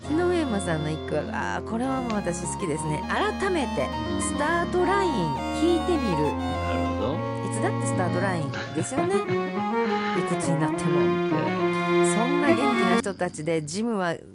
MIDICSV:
0, 0, Header, 1, 5, 480
1, 0, Start_track
1, 0, Key_signature, -5, "minor"
1, 0, Tempo, 598205
1, 47, Time_signature, 6, 3, 24, 8
1, 1966, Tempo, 585366
1, 5326, Tempo, 604230
1, 8206, Tempo, 576923
1, 10560, End_track
2, 0, Start_track
2, 0, Title_t, "Violin"
2, 0, Program_c, 0, 40
2, 52, Note_on_c, 0, 73, 56
2, 756, Note_off_c, 0, 73, 0
2, 1486, Note_on_c, 0, 77, 55
2, 1721, Note_on_c, 0, 80, 57
2, 1733, Note_off_c, 0, 77, 0
2, 1957, Note_on_c, 0, 82, 51
2, 1969, Note_off_c, 0, 80, 0
2, 2082, Note_off_c, 0, 82, 0
2, 2090, Note_on_c, 0, 84, 52
2, 2137, Note_off_c, 0, 84, 0
2, 2210, Note_on_c, 0, 82, 61
2, 2444, Note_on_c, 0, 80, 61
2, 2456, Note_off_c, 0, 82, 0
2, 2922, Note_on_c, 0, 81, 69
2, 2935, Note_off_c, 0, 80, 0
2, 3045, Note_off_c, 0, 81, 0
2, 3068, Note_on_c, 0, 84, 61
2, 3112, Note_off_c, 0, 84, 0
2, 3171, Note_on_c, 0, 82, 65
2, 3237, Note_off_c, 0, 82, 0
2, 3412, Note_on_c, 0, 84, 66
2, 3459, Note_off_c, 0, 84, 0
2, 3540, Note_on_c, 0, 85, 65
2, 3650, Note_off_c, 0, 85, 0
2, 3654, Note_on_c, 0, 84, 69
2, 3720, Note_off_c, 0, 84, 0
2, 3894, Note_on_c, 0, 82, 76
2, 4367, Note_on_c, 0, 77, 83
2, 4380, Note_off_c, 0, 82, 0
2, 4608, Note_on_c, 0, 78, 71
2, 4621, Note_off_c, 0, 77, 0
2, 4838, Note_on_c, 0, 80, 79
2, 4851, Note_off_c, 0, 78, 0
2, 4976, Note_on_c, 0, 82, 75
2, 4988, Note_off_c, 0, 80, 0
2, 5069, Note_off_c, 0, 82, 0
2, 5074, Note_on_c, 0, 81, 82
2, 5124, Note_off_c, 0, 81, 0
2, 5205, Note_on_c, 0, 78, 67
2, 5325, Note_on_c, 0, 77, 72
2, 5337, Note_off_c, 0, 78, 0
2, 5563, Note_on_c, 0, 72, 66
2, 5575, Note_off_c, 0, 77, 0
2, 5683, Note_off_c, 0, 72, 0
2, 5690, Note_on_c, 0, 69, 56
2, 5737, Note_off_c, 0, 69, 0
2, 5807, Note_on_c, 0, 70, 63
2, 6520, Note_off_c, 0, 70, 0
2, 7253, Note_on_c, 0, 65, 72
2, 7302, Note_off_c, 0, 65, 0
2, 7369, Note_on_c, 0, 68, 66
2, 7490, Note_off_c, 0, 68, 0
2, 7494, Note_on_c, 0, 66, 63
2, 7727, Note_off_c, 0, 66, 0
2, 7734, Note_on_c, 0, 68, 63
2, 7845, Note_off_c, 0, 68, 0
2, 7850, Note_on_c, 0, 70, 61
2, 7898, Note_off_c, 0, 70, 0
2, 7983, Note_on_c, 0, 68, 65
2, 8047, Note_off_c, 0, 68, 0
2, 8210, Note_on_c, 0, 66, 64
2, 8258, Note_off_c, 0, 66, 0
2, 8333, Note_on_c, 0, 65, 62
2, 8381, Note_off_c, 0, 65, 0
2, 8455, Note_on_c, 0, 61, 58
2, 8502, Note_off_c, 0, 61, 0
2, 8573, Note_on_c, 0, 63, 62
2, 8683, Note_off_c, 0, 63, 0
2, 8688, Note_on_c, 0, 65, 76
2, 9155, Note_on_c, 0, 63, 73
2, 9167, Note_off_c, 0, 65, 0
2, 9286, Note_on_c, 0, 66, 75
2, 9298, Note_off_c, 0, 63, 0
2, 9412, Note_on_c, 0, 65, 91
2, 9425, Note_off_c, 0, 66, 0
2, 10128, Note_off_c, 0, 65, 0
2, 10133, Note_on_c, 0, 85, 74
2, 10560, Note_off_c, 0, 85, 0
2, 10560, End_track
3, 0, Start_track
3, 0, Title_t, "Violin"
3, 0, Program_c, 1, 40
3, 41, Note_on_c, 1, 77, 50
3, 1126, Note_off_c, 1, 77, 0
3, 2202, Note_on_c, 1, 75, 50
3, 4326, Note_off_c, 1, 75, 0
3, 4368, Note_on_c, 1, 73, 61
3, 5086, Note_on_c, 1, 72, 64
3, 5099, Note_off_c, 1, 73, 0
3, 5794, Note_off_c, 1, 72, 0
3, 5799, Note_on_c, 1, 73, 48
3, 6467, Note_off_c, 1, 73, 0
3, 6523, Note_on_c, 1, 75, 54
3, 6789, Note_on_c, 1, 73, 43
3, 6800, Note_off_c, 1, 75, 0
3, 7008, Note_on_c, 1, 77, 46
3, 7020, Note_off_c, 1, 73, 0
3, 7255, Note_off_c, 1, 77, 0
3, 7262, Note_on_c, 1, 65, 62
3, 7310, Note_off_c, 1, 65, 0
3, 7384, Note_on_c, 1, 68, 59
3, 7430, Note_off_c, 1, 68, 0
3, 7493, Note_on_c, 1, 66, 62
3, 7731, Note_on_c, 1, 68, 68
3, 7743, Note_off_c, 1, 66, 0
3, 7843, Note_on_c, 1, 70, 62
3, 7855, Note_off_c, 1, 68, 0
3, 7964, Note_off_c, 1, 70, 0
3, 7969, Note_on_c, 1, 68, 67
3, 8033, Note_off_c, 1, 68, 0
3, 8214, Note_on_c, 1, 66, 63
3, 8330, Note_on_c, 1, 65, 60
3, 8343, Note_off_c, 1, 66, 0
3, 8437, Note_off_c, 1, 65, 0
3, 8442, Note_on_c, 1, 61, 62
3, 8491, Note_off_c, 1, 61, 0
3, 8560, Note_on_c, 1, 63, 61
3, 8610, Note_off_c, 1, 63, 0
3, 8678, Note_on_c, 1, 65, 69
3, 9150, Note_on_c, 1, 63, 75
3, 9163, Note_off_c, 1, 65, 0
3, 9277, Note_on_c, 1, 66, 75
3, 9289, Note_off_c, 1, 63, 0
3, 9390, Note_on_c, 1, 65, 88
3, 9403, Note_off_c, 1, 66, 0
3, 10114, Note_off_c, 1, 65, 0
3, 10119, Note_on_c, 1, 77, 70
3, 10560, Note_off_c, 1, 77, 0
3, 10560, End_track
4, 0, Start_track
4, 0, Title_t, "Cello"
4, 0, Program_c, 2, 42
4, 38, Note_on_c, 2, 41, 46
4, 1296, Note_off_c, 2, 41, 0
4, 1483, Note_on_c, 2, 37, 42
4, 2171, Note_off_c, 2, 37, 0
4, 2196, Note_on_c, 2, 39, 44
4, 3612, Note_off_c, 2, 39, 0
4, 3643, Note_on_c, 2, 37, 51
4, 4345, Note_off_c, 2, 37, 0
4, 4356, Note_on_c, 2, 39, 59
4, 5073, Note_on_c, 2, 41, 60
4, 5085, Note_off_c, 2, 39, 0
4, 5791, Note_on_c, 2, 46, 51
4, 5802, Note_off_c, 2, 41, 0
4, 7094, Note_off_c, 2, 46, 0
4, 7250, Note_on_c, 2, 65, 76
4, 7299, Note_off_c, 2, 65, 0
4, 7386, Note_on_c, 2, 68, 64
4, 7487, Note_off_c, 2, 68, 0
4, 7492, Note_on_c, 2, 66, 66
4, 7728, Note_on_c, 2, 68, 68
4, 7740, Note_off_c, 2, 66, 0
4, 7849, Note_off_c, 2, 68, 0
4, 7859, Note_on_c, 2, 70, 69
4, 7963, Note_off_c, 2, 70, 0
4, 7968, Note_on_c, 2, 68, 69
4, 8203, Note_on_c, 2, 66, 69
4, 8215, Note_off_c, 2, 68, 0
4, 8334, Note_on_c, 2, 65, 70
4, 8346, Note_off_c, 2, 66, 0
4, 8437, Note_on_c, 2, 61, 71
4, 8449, Note_off_c, 2, 65, 0
4, 8563, Note_off_c, 2, 61, 0
4, 8571, Note_on_c, 2, 63, 70
4, 8678, Note_on_c, 2, 65, 81
4, 8690, Note_off_c, 2, 63, 0
4, 9153, Note_on_c, 2, 63, 78
4, 9165, Note_off_c, 2, 65, 0
4, 9279, Note_off_c, 2, 63, 0
4, 9283, Note_on_c, 2, 66, 85
4, 9332, Note_off_c, 2, 66, 0
4, 9392, Note_on_c, 2, 65, 88
4, 10103, Note_off_c, 2, 65, 0
4, 10109, Note_on_c, 2, 65, 105
4, 10160, Note_off_c, 2, 65, 0
4, 10239, Note_on_c, 2, 68, 92
4, 10350, Note_off_c, 2, 68, 0
4, 10355, Note_on_c, 2, 66, 91
4, 10489, Note_on_c, 2, 70, 93
4, 10502, Note_off_c, 2, 66, 0
4, 10560, Note_off_c, 2, 70, 0
4, 10560, End_track
5, 0, Start_track
5, 0, Title_t, "Viola"
5, 0, Program_c, 3, 41
5, 43, Note_on_c, 3, 49, 42
5, 164, Note_on_c, 3, 53, 37
5, 176, Note_off_c, 3, 49, 0
5, 288, Note_on_c, 3, 58, 38
5, 300, Note_off_c, 3, 53, 0
5, 402, Note_on_c, 3, 53, 36
5, 414, Note_off_c, 3, 58, 0
5, 523, Note_on_c, 3, 49, 37
5, 535, Note_off_c, 3, 53, 0
5, 632, Note_on_c, 3, 53, 34
5, 644, Note_off_c, 3, 49, 0
5, 754, Note_off_c, 3, 53, 0
5, 759, Note_on_c, 3, 48, 37
5, 882, Note_on_c, 3, 53, 34
5, 894, Note_off_c, 3, 48, 0
5, 1003, Note_on_c, 3, 57, 36
5, 1016, Note_off_c, 3, 53, 0
5, 1121, Note_on_c, 3, 53, 33
5, 1133, Note_off_c, 3, 57, 0
5, 1252, Note_on_c, 3, 48, 33
5, 1265, Note_off_c, 3, 53, 0
5, 1366, Note_on_c, 3, 53, 34
5, 1378, Note_off_c, 3, 48, 0
5, 1473, Note_off_c, 3, 53, 0
5, 1478, Note_on_c, 3, 49, 41
5, 1590, Note_on_c, 3, 53, 36
5, 1602, Note_off_c, 3, 49, 0
5, 1715, Note_on_c, 3, 58, 38
5, 1727, Note_off_c, 3, 53, 0
5, 1833, Note_on_c, 3, 53, 34
5, 1846, Note_off_c, 3, 58, 0
5, 1959, Note_on_c, 3, 49, 36
5, 1971, Note_off_c, 3, 53, 0
5, 2081, Note_on_c, 3, 53, 38
5, 2093, Note_off_c, 3, 49, 0
5, 2195, Note_off_c, 3, 53, 0
5, 2200, Note_on_c, 3, 51, 41
5, 2319, Note_on_c, 3, 54, 36
5, 2332, Note_off_c, 3, 51, 0
5, 2434, Note_on_c, 3, 58, 40
5, 2446, Note_off_c, 3, 54, 0
5, 2562, Note_on_c, 3, 60, 37
5, 2574, Note_off_c, 3, 58, 0
5, 2682, Note_on_c, 3, 58, 40
5, 2695, Note_off_c, 3, 60, 0
5, 2804, Note_on_c, 3, 54, 38
5, 2816, Note_off_c, 3, 58, 0
5, 2917, Note_off_c, 3, 54, 0
5, 2922, Note_on_c, 3, 57, 43
5, 3051, Note_on_c, 3, 60, 38
5, 3063, Note_off_c, 3, 57, 0
5, 3179, Note_on_c, 3, 63, 41
5, 3192, Note_off_c, 3, 60, 0
5, 3284, Note_on_c, 3, 65, 40
5, 3297, Note_off_c, 3, 63, 0
5, 3406, Note_on_c, 3, 63, 46
5, 3418, Note_off_c, 3, 65, 0
5, 3521, Note_on_c, 3, 60, 46
5, 3533, Note_off_c, 3, 63, 0
5, 3643, Note_off_c, 3, 60, 0
5, 3646, Note_on_c, 3, 53, 46
5, 3763, Note_on_c, 3, 58, 44
5, 3775, Note_off_c, 3, 53, 0
5, 3879, Note_on_c, 3, 61, 48
5, 3892, Note_off_c, 3, 58, 0
5, 4006, Note_on_c, 3, 65, 47
5, 4018, Note_off_c, 3, 61, 0
5, 4113, Note_on_c, 3, 61, 47
5, 4126, Note_off_c, 3, 65, 0
5, 4237, Note_on_c, 3, 58, 48
5, 4249, Note_off_c, 3, 61, 0
5, 4353, Note_off_c, 3, 58, 0
5, 4358, Note_on_c, 3, 63, 57
5, 4713, Note_on_c, 3, 61, 57
5, 4725, Note_off_c, 3, 63, 0
5, 5065, Note_off_c, 3, 61, 0
5, 5070, Note_on_c, 3, 60, 61
5, 5789, Note_on_c, 3, 61, 55
5, 5801, Note_off_c, 3, 60, 0
5, 7093, Note_off_c, 3, 61, 0
5, 7253, Note_on_c, 3, 53, 65
5, 7302, Note_off_c, 3, 53, 0
5, 7376, Note_on_c, 3, 56, 57
5, 7424, Note_off_c, 3, 56, 0
5, 7488, Note_on_c, 3, 54, 62
5, 7718, Note_on_c, 3, 56, 63
5, 7729, Note_off_c, 3, 54, 0
5, 7838, Note_on_c, 3, 58, 66
5, 7850, Note_off_c, 3, 56, 0
5, 7953, Note_on_c, 3, 56, 65
5, 7965, Note_off_c, 3, 58, 0
5, 8186, Note_on_c, 3, 54, 67
5, 8198, Note_off_c, 3, 56, 0
5, 8305, Note_off_c, 3, 54, 0
5, 8310, Note_on_c, 3, 53, 60
5, 8434, Note_on_c, 3, 49, 64
5, 8446, Note_off_c, 3, 53, 0
5, 8554, Note_on_c, 3, 51, 62
5, 8566, Note_off_c, 3, 49, 0
5, 8665, Note_off_c, 3, 51, 0
5, 8670, Note_on_c, 3, 53, 75
5, 9149, Note_off_c, 3, 53, 0
5, 9159, Note_on_c, 3, 51, 73
5, 9265, Note_off_c, 3, 51, 0
5, 9270, Note_on_c, 3, 54, 76
5, 9380, Note_on_c, 3, 53, 88
5, 9392, Note_off_c, 3, 54, 0
5, 10099, Note_off_c, 3, 53, 0
5, 10104, Note_on_c, 3, 58, 84
5, 10560, Note_off_c, 3, 58, 0
5, 10560, End_track
0, 0, End_of_file